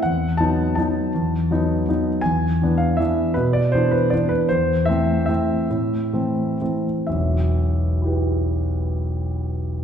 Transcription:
<<
  \new Staff \with { instrumentName = "Grand piano" } { \time 3/4 \key e \minor \tempo 4 = 155 << { fis''4 a''4 a''4~ | a''2~ a''8 r8 | gis''4. f''8 e''4 | b'8 d''8 c''8 b'8 d''8 b'8 |
c''4 e''4 e''4~ | e''2~ e''8 r8 | e''2.~ | e''2. | } \\ { r2. | r2. | r2. | r2. |
r2. | r2. | r2 <e' g' b'>4~ | <e' g' b'>2. | } >> }
  \new Staff \with { instrumentName = "Grand piano" } { \time 3/4 \key e \minor e,4 <fis b dis'>4 <fis b dis'>4 | e,4 <fis b dis'>4 <fis b dis'>4 | e,4 <e b d'>4 <e b d'>4 | b,4 <e b d'>4 <e b d'>4 |
e,4 <e a c'>4 <e a c'>4 | a,4 <e a c'>4 <e a c'>4 | <e,, b,,>2.~ | <e,, b,,>2. | }
>>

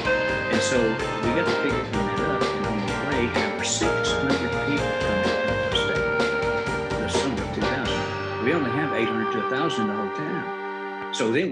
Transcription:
<<
  \new Staff \with { instrumentName = "Alto saxophone" } { \time 4/4 \key g \minor \tempo 4 = 127 c''4 c''4 a'8. bes'8. a'8 | g'2 r2 | bes'4 bes'4 c''2 | bes'2. r4 |
g'16 r16 g'2.~ g'8~ | g'1 | }
  \new Staff \with { instrumentName = "Violin section" } { \time 4/4 \key g \minor <ees' c'' a''>1 | <d' bes' g''>1 | <d' bes' f''>1 | <d' bes' g''>1 |
<d' bes' g''>8 <d' bes' g''>2.~ <d' bes' g''>8~ | <d' bes' g''>1 | }
  \new Staff \with { instrumentName = "Horn section" } { \time 4/4 \key g \minor <g ees' c''>8. <c' g' ees''>8. <d' bes' d''>8 <g ees' c''>8 <bes g' bes'>8 <g ees' c''>8. r16 | <g d' bes'>8 <g d' bes'>4 r8 <d bes g'>4. r8 | r1 | r1 |
<g d' bes'>16 r16 <g d' bes'>2.~ <g d' bes'>8~ | <g d' bes'>1 | }
  \new Staff \with { instrumentName = "Upright piano" } { \time 4/4 \key g \minor <g c' ees' g' c''>8 <g c' ees' g' c''>8 <g c' ees' g' c''>8 <g c' ees' g' c''>8 <g c' ees' g' c''>8 <g c' ees' g' ees''>8 <g c' ees' g' c''>8 <g c' ees' g' c''>8 | <g bes d' g' bes'>8 <g bes d' g' bes'>8 <g bes d' g' bes'>8 <g bes d' g' bes'>8 <g bes d' g' bes'>8 <g bes d' g' bes'>8 <g bes d' g' a'>8 <g bes d' g' bes'>8 | <aes bes d' f' aes'>8 <aes bes d' f' aes'>8 <aes bes d' f' aes'>8 <aes bes d' f' aes'>8 <aes bes d' f' aes'>8 <aes bes d' f' aes'>8 <aes bes d' f' g'>8 <aes bes d' f' bes'>8 | <g bes d' g' bes'>8 <g bes d' g' bes'>8 <g bes d' g' bes'>8 <g bes d' g' bes'>8 <g bes d' g' bes'>8 <g bes d' g' bes'>8 <g bes d' g' bes'>8 <g bes d' g' a'>8 |
<bes d' g' bes'>8 <bes d' g' bes'>2.~ <bes d' g' bes'>8~ | <bes d' g' bes'>1 | }
  \new Staff \with { instrumentName = "Fingered electric bass" } { \clef bass \time 4/4 \key g \minor c,8 g,,8 g,,8 c4 g,8. r16 bes,16 a,,16 | bes,,8 d,8 d,8 bes,4 f,8. r16 g,16 a,,16 | bes,,8 f,8 f,8 bes,4 f,8. r16 aes,16 f,,16 | g,,8 d,8 d,8 g,8 d,8 r16 f,8 ees,16 f,,8 |
g,,16 r16 g,,2.~ g,,8~ | g,,1 | }
  \new DrumStaff \with { instrumentName = "Drums" } \drummode { \time 4/4 <cymc bd>8 <hh bd>8 <hh sn>8 <hh bd>8 <hh bd>8 <hh bd>8 <hh sn>8 <hh bd>16 sn16 | <hh bd>8 <hh bd>8 <hh sn>8 <hh bd>16 sn16 <hh bd>8 <hh bd>8 <hh sn>8 hh8 | <hh bd>8 <hh bd>8 <hh sn>8 <hh bd>16 sn16 <hh bd>8 <hh bd>8 <hh sn>8 <hho bd>16 sn16 | <hh bd>8 <hh bd>8 <hh sn>8 <hh bd>16 sn16 <hh bd>8 <hh bd>8 <hh sn>8 <hh bd>8 |
<bd sn>8 <cymc bd>8 r4 r4 r4 | r4 r4 r4 r4 | }
>>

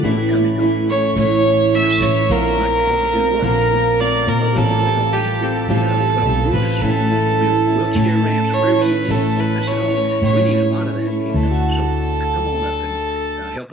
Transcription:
<<
  \new Staff \with { instrumentName = "Fiddle" } { \time 4/4 \key a \mixolydian \tempo 4 = 106 r4. cis''8 cis''4 e''8 cis''8 | bes'2 bes'4 d''8 bes'8 | a'4 g'8 a'8 a'4. b'8 | a'2 a'4 cis''8 b'8 |
a'8 b'8 cis''4 cis''4 r4 | a'1 | }
  \new Staff \with { instrumentName = "Steel-string acoustic guitar" } { \time 4/4 \key a \mixolydian <a, e a cis' e'>8 <a cis' e'>8 <e a cis' e'>8 <a cis' e'>8 <a, e a cis' e'>8 <a cis' e'>8 <e a cis' e'>8 <a cis' e'>8 | <bes, d bes c' f'>8 <bes c' f'>8 <d bes c' f'>8 <bes c' f'>8 <bes, d bes c' f'>8 <bes c' f'>8 <d bes c' f'>8 <bes c' f'>8 | <a, f g c' f'>8 <g c' f'>8 <f g c' f'>8 <g c' f'>8 <a, f g c' f'>8 <g c' f'>8 <f g c' f'>8 <g c' f'>8 | <a, e a cis' e'>8 <a cis' e'>8 <e a cis' e'>8 <a cis' e'>8 <a, e a cis' e'>8 <a cis' e'>8 <e a cis' e'>8 <a cis' e'>8 |
<a, e a cis' e'>8 <a cis' e'>8 <e a cis' e'>8 <a cis' e'>8 <a, e a cis' e'>8 <a cis' e'>8 <e a cis' e'>8 <a cis' e'>8 | <d a d' fis'>1 | }
  \new Staff \with { instrumentName = "Fingered electric bass" } { \clef bass \time 4/4 \key a \mixolydian a,,2 a,,4. a,,8 | bes,,2 bes,,4. bes,8 | a,,2 a,,4 b,,8 a,,8 | a,,2 a,2 |
a,,2 a,2 | d,1 | }
>>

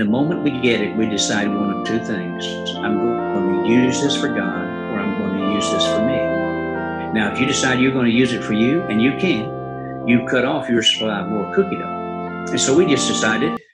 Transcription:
<<
  \new Staff \with { instrumentName = "Trumpet" } { \time 3/4 \key bes \lydian \tempo 4 = 67 f'4. d''8 c''4 | a'8 bes'4 g'8 f'4 | d''8 c''4 bes'8 a'8 r8 | g'2~ g'8 r8 |
a'4. f''8 d''4 | }
  \new Staff \with { instrumentName = "Flugelhorn" } { \time 3/4 \key bes \lydian c'4 f'2 | d'4 bes4 c'8 d'8 | e'4 g'4. r8 | f'2 e'8 r8 |
f'4 f'4 g'4 | }
  \new Staff \with { instrumentName = "Trombone" } { \time 3/4 \key bes \lydian d'8 c'8 d'4 c'4 | f'4 d'4 c'8 bes8 | c'4 e'8 r8 c'4 | c'2~ c'8 r8 |
r4 f'4 d'8 bes8 | }
  \new Staff \with { instrumentName = "French horn" } { \time 3/4 \key bes \lydian a8 d'8 c'8 bes8 a8 a8 | d'4 c'8 bes8 a4~ | a4 g8 g8 a8 bes8 | c'4. r8 c'8 r8 |
f4 a8 a8 bes4 | }
  \new Staff \with { instrumentName = "Tuba" } { \clef bass \time 3/4 \key bes \lydian f,2.~ | f,2. | e,2~ e,8 r8 | c,2~ c,8 r8 |
f,2. | }
>>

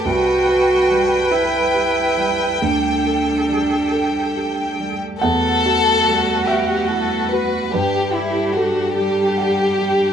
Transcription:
<<
  \new Staff \with { instrumentName = "String section" } { \time 6/8 \key e \minor \tempo 4. = 48 << { <a' b'>2. | <g' a'>2. | <b' fis''>2. | <d' a'>2. | } \\ { g2.~ | g2. | g2.~ | g2. | } >> }
  \new Staff \with { instrumentName = "Felt piano" } { \time 6/8 \key e \minor << { r2. | r2. | fis''4. e''4. | b'2~ b'8 r8 | } \\ { c,8 b'8 g8 b'8 g'8 g8 | d,8 a'8 g8 a'8 g'8 g8 | e,8 fis'8 g8 fis''8 e'8 fis'8 | g,8 g'8 a'8 g'8 fis''8 g'8 | } >> }
  \new Staff \with { instrumentName = "Viola" } { \time 6/8 \key e \minor b'2. | a'2~ a'8. r16 | fis'2. | g'4. g'4. | }
  \new Staff \with { instrumentName = "Violin section" } { \time 6/8 \key e \minor g''2.~ | g''2~ g''8. r16 | a'4. g'8 a'8 b'8 | g'8 e'8 fis'8 g'4. | }
  \new Staff \with { instrumentName = "Cello" } { \time 6/8 \key e \minor fis'4. e'4. | d'2~ d'8 r8 | a2. | g4. g4. | }
>>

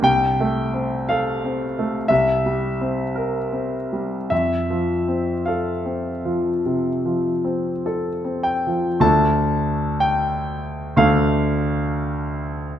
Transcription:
<<
  \new Staff \with { instrumentName = "Grand piano" } { \time 4/4 \key f \major \tempo 4 = 58 g''4 f''4 e''2 | e''4 f''2 r8 g''8 | \key d \minor a''4 g''4 f''2 | }
  \new Staff \with { instrumentName = "Grand piano" } { \time 4/4 \key f \major \tuplet 3/2 { c,8 a8 c'8 a'8 c'8 a8 c,8 g8 c'8 bes'8 c'8 g8 } | \tuplet 3/2 { f,8 f8 c'8 a'8 c'8 f8 c8 f8 c'8 a'8 c'8 f8 } | \key d \minor <d, a d' a'>2 <d, a d' a'>2 | }
>>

